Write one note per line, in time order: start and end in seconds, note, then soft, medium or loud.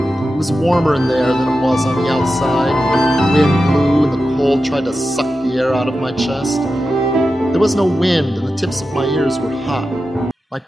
0.00 0.22 G2 medium
0.00 0.20 E3 medium
0.00 0.20 C4 medium
0.00 0.20 E4 medium
0.00 0.20 G4 medium
0.00 0.45 G5 medium
0.00 0.21 C6 medium
0.21 0.47 G2 medium
0.21 0.29 C3 medium
0.46 0.71 B2 medium
0.46 0.70 B3 medium
0.46 0.70 D4 soft
0.46 0.70 G4 medium
0.72 0.97 C2 medium
0.72 1.73 E3 medium
0.72 2.22 A5 loud
0.72 0.80 C6 loud
0.98 1.20 C4 medium
0.98 1.20 E4 medium
0.98 1.21 G4 medium
0.98 1.22 G6 loud
1.23 1.45 C4 medium
1.23 1.45 E4 medium
1.23 1.45 G4 medium
1.23 1.46 E6 medium
1.47 1.69 C4 medium
1.47 1.69 E4 medium
1.47 1.70 G4 medium
1.47 1.55 C6 loud
1.71 1.95 A1 medium
1.71 2.68 F3 medium
1.71 1.96 D6 loud
1.96 2.18 C4 medium
1.96 2.18 F4 medium
1.96 2.18 A4 medium
1.96 2.21 C6 loud
2.20 2.44 B1 medium
2.20 2.70 G5 medium
2.20 2.68 B5 loud
2.44 2.66 D4 medium
2.44 2.66 F4 medium
2.44 2.67 G4 medium
2.68 2.92 C2 loud
2.68 3.19 E3 loud
2.68 3.18 A5 loud
2.68 2.95 C6 loud
2.93 3.16 C4 medium
2.93 3.16 E4 medium
2.93 3.16 G4 medium
2.93 3.20 G6 loud
3.18 3.43 G2 loud
3.18 3.70 F3 loud
3.18 3.69 G5 loud
3.18 3.45 E6 loud
3.43 3.66 B3 medium
3.43 3.66 F4 medium
3.43 3.67 G4 medium
3.43 3.70 D6 loud
3.68 3.93 C2 medium
3.68 4.50 E3 medium
3.68 4.14 E5 medium
3.68 4.19 C6 loud
3.94 4.17 C4 medium
3.94 4.17 E4 medium
3.94 4.17 G4 medium
4.19 4.42 C4 medium
4.19 4.43 E4 medium
4.19 4.43 G4 medium
4.19 4.27 E5 medium
4.45 4.68 C4 medium
4.45 4.68 E4 medium
4.45 4.68 G4 medium
4.45 4.70 F5 medium
4.70 4.94 C2 soft
4.70 4.96 C4 medium
4.70 5.71 E5 soft
4.94 5.17 C4 soft
4.94 5.17 E4 soft
4.94 5.20 G4 medium
4.94 5.17 G4 soft
5.19 5.41 C4 soft
5.19 5.43 E4 medium
5.19 5.42 E4 soft
5.19 5.70 G4 medium
5.19 5.42 G4 soft
5.44 5.52 C4 medium
5.44 5.66 C4 soft
5.44 5.66 E4 soft
5.44 5.66 G4 soft
5.68 5.92 A1 soft
5.68 5.92 D4 medium
5.68 6.18 F4 medium
5.68 6.19 F5 medium
5.92 6.00 C4 medium
5.92 6.14 C4 soft
5.92 6.14 F4 soft
5.92 6.15 A4 medium
6.16 6.40 B1 medium
6.16 6.24 B3 medium
6.16 6.65 G4 medium
6.16 6.67 G5 medium
6.40 6.66 D4 medium
6.40 6.63 D4 soft
6.40 6.63 F4 medium
6.40 6.64 G4 medium
6.64 6.89 C2 medium
6.64 6.91 C4 loud
6.64 7.14 C5 medium
6.64 7.64 E5 medium
6.89 7.12 C4 medium
6.89 7.12 E4 medium
6.89 7.13 G4 loud
6.89 7.13 G4 medium
7.14 7.39 F2 medium
7.14 7.22 E4 loud
7.14 7.66 A4 medium
7.39 7.62 C4 medium
7.39 7.67 D4 medium
7.39 7.63 F4 soft
7.39 7.63 A4 medium
7.65 7.89 G2 medium
7.65 8.16 C4 medium
7.65 8.41 G4 medium
7.65 8.16 E5 medium
7.91 8.13 C4 soft
7.91 8.14 E4 soft
7.91 8.14 G4 soft
8.15 8.40 G2 soft
8.15 8.45 D5 soft
8.42 8.64 B3 soft
8.42 8.64 D4 soft
8.42 8.64 G4 soft
8.66 8.91 C2 medium
8.66 8.74 C4 medium
8.66 9.19 A4 medium
8.66 9.68 E5 medium
8.91 9.14 C4 soft
8.91 9.15 E4 soft
8.91 9.18 G4 medium
8.91 9.15 G4 soft
9.16 9.39 C4 soft
9.16 9.43 E4 medium
9.16 9.39 E4 soft
9.16 9.67 G4 medium
9.16 9.40 G4 soft
9.41 9.68 C4 medium
9.41 9.64 C4 soft
9.41 9.64 E4 soft
9.41 9.64 G4 soft
9.66 9.90 A1 medium
9.66 9.90 D4 medium
9.66 10.15 F4 medium
9.66 10.15 F5 medium
9.90 9.98 C4 medium
9.90 10.13 C4 soft
9.90 10.13 F4 soft
9.90 10.13 A4 medium
10.15 10.31 B1 medium
10.15 10.31 B3 medium
10.15 10.31 G4 medium
10.15 10.24 G5 medium